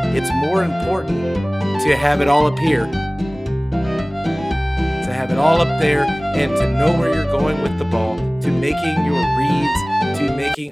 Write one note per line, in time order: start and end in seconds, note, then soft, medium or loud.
0.00 0.15 C2 medium
0.00 0.27 C3 medium
0.00 0.16 F3 medium
0.00 0.16 A3 medium
0.00 0.16 E5 medium
0.04 0.17 C4 medium
0.04 0.15 F4 medium
0.16 0.30 C4 soft
0.16 0.29 F4 medium
0.16 0.32 G5 loud
0.30 0.68 F2 medium
0.30 0.80 F2 loud
0.30 0.45 A5 loud
0.43 0.58 G5 medium
0.55 0.81 F3 medium
0.55 0.81 A3 medium
0.55 0.81 C4 medium
0.55 0.82 F4 loud
0.55 0.69 F5 medium
0.70 1.06 F5 medium
0.82 1.05 E2 medium
0.82 1.32 C3 medium
1.08 1.31 F2 medium
1.08 1.33 F3 medium
1.08 1.34 A3 medium
1.08 1.34 C4 medium
1.08 1.34 F4 medium
1.22 1.37 C5 medium
1.35 1.85 G2 loud
1.35 1.73 G2 medium
1.35 1.45 B4 medium
1.44 1.55 D5 medium
1.53 1.63 G5 medium
1.61 1.74 D3 medium
1.61 1.74 G3 medium
1.61 1.74 B3 medium
1.61 1.73 G4 medium
1.61 1.76 B5 loud
1.74 1.88 B3 soft
1.74 1.87 G4 medium
1.74 1.89 A5 medium
1.87 2.26 D2 medium
1.87 2.12 D3 medium
1.87 2.02 B5 loud
2.01 2.16 D5 medium
2.13 2.26 D3 medium
2.13 2.27 G3 medium
2.13 2.27 B3 medium
2.13 2.26 G4 loud
2.13 2.27 G5 medium
2.27 2.40 B3 soft
2.27 2.39 G4 medium
2.27 2.42 B5 loud
2.40 2.79 C2 medium
2.40 2.90 C3 loud
2.40 2.54 C6 medium
2.54 2.68 A#5 loud
2.66 2.79 E3 medium
2.66 2.79 G3 medium
2.66 2.80 C4 medium
2.66 2.78 E4 medium
2.66 2.82 A5 medium
2.79 2.93 C4 soft
2.79 2.92 E4 medium
2.79 2.92 G#5 medium
2.93 3.31 G1 medium
2.93 3.43 G2 medium
2.93 3.01 G5 medium
3.18 3.32 E3 medium
3.18 3.32 G3 medium
3.18 3.32 C4 medium
3.18 3.31 E4 medium
3.32 3.46 C4 medium
3.32 3.45 E4 medium
3.46 3.84 C2 medium
3.46 3.96 C3 loud
3.72 3.97 E3 medium
3.72 3.97 G3 medium
3.72 3.97 C4 medium
3.72 3.98 E4 loud
3.72 3.85 F5 medium
3.86 4.00 D#5 medium
3.98 4.37 G1 medium
3.98 4.48 G2 medium
3.98 4.12 E5 medium
4.12 4.27 F5 medium
4.24 4.37 E3 medium
4.24 4.38 G3 medium
4.24 4.38 C4 medium
4.24 4.37 E4 loud
4.24 4.38 G5 medium
4.38 4.51 C4 medium
4.38 4.50 E4 medium
4.38 4.52 G#5 loud
4.51 4.89 C2 medium
4.51 5.01 C3 loud
4.51 5.30 G5 medium
4.77 5.02 E3 medium
4.77 5.02 G3 medium
4.77 5.02 C4 medium
4.77 5.03 E4 loud
5.03 5.42 G1 medium
5.03 5.53 G2 medium
5.29 5.54 E3 medium
5.29 5.55 G3 medium
5.29 5.55 C4 medium
5.29 5.55 E4 loud
5.43 5.57 F5 loud
5.55 5.94 C2 loud
5.55 6.05 C3 loud
5.55 5.71 E5 medium
5.69 5.83 F5 loud
5.82 5.95 E3 medium
5.82 5.95 G3 loud
5.82 5.95 C4 medium
5.82 5.93 E4 medium
5.82 5.94 G5 medium
5.95 6.08 C4 soft
5.95 6.07 E4 medium
5.95 6.10 G#5 loud
6.08 6.46 G1 medium
6.08 6.58 G2 medium
6.08 6.21 G5 medium
6.21 6.35 F5 medium
6.34 6.47 E3 medium
6.34 6.47 G3 medium
6.34 6.48 C4 loud
6.34 6.46 E4 medium
6.34 6.47 E5 medium
6.47 6.61 C4 soft
6.47 6.60 E4 medium
6.47 6.62 D5 loud
6.60 6.99 C2 loud
6.60 7.10 C3 loud
6.60 6.73 E5 medium
6.74 6.88 F5 loud
6.86 6.99 E3 loud
6.86 7.00 G3 medium
6.86 7.00 C4 loud
6.86 6.98 E4 loud
6.86 7.00 E5 medium
7.00 7.13 C4 medium
7.00 7.12 E4 medium
7.00 7.14 D5 medium
7.12 7.51 G1 medium
7.12 7.63 G2 medium
7.12 7.25 E5 loud
7.26 7.41 D5 medium
7.38 7.64 E3 medium
7.38 7.64 G3 medium
7.38 7.65 C4 medium
7.38 7.65 E4 medium
7.38 7.52 C5 medium
7.52 7.67 A#4 medium
7.65 8.04 F2 medium
7.65 8.15 F2 loud
7.65 8.18 A4 medium
7.91 8.04 F3 medium
7.91 8.05 A3 medium
7.91 8.05 C4 medium
7.91 8.03 F4 loud
8.04 8.18 C4 medium
8.04 8.17 F4 medium
8.17 8.56 C2 medium
8.17 8.68 C3 medium
8.43 8.57 F3 medium
8.43 8.57 A3 medium
8.43 8.57 C4 medium
8.43 8.55 F4 loud
8.57 8.70 C4 soft
8.57 8.69 F4 medium
8.70 9.08 F2 loud
8.70 9.20 F2 loud
8.70 8.86 F5 medium
8.84 8.98 G5 loud
8.96 9.21 F3 medium
8.96 9.22 A3 loud
8.96 9.22 C4 medium
8.96 9.22 F4 loud
8.96 9.09 A5 loud
9.10 9.25 A#5 loud
9.23 9.61 C2 medium
9.23 9.62 A5 loud
9.48 9.61 F3 medium
9.48 9.62 A3 medium
9.48 9.62 C4 medium
9.48 9.61 F4 loud
9.62 9.75 C4 soft
9.62 9.74 F4 medium
9.62 9.77 A#5 loud
9.75 10.13 G2 medium
9.75 10.25 G2 loud
9.75 9.88 B5 loud
9.88 10.03 A5 loud
10.01 10.14 D3 medium
10.01 10.14 G3 medium
10.01 10.14 B3 medium
10.01 10.13 G4 loud
10.01 10.15 G5 loud
10.14 10.28 B3 soft
10.14 10.27 G4 medium
10.14 10.29 E5 medium
10.27 10.55 D2 medium
10.27 10.52 D3 medium
10.27 10.41 F5 loud
10.41 10.55 G5 loud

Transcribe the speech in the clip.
it's more important to have it all up here, to have it all up there, and to know where you're going with the ball, to making your reads, to making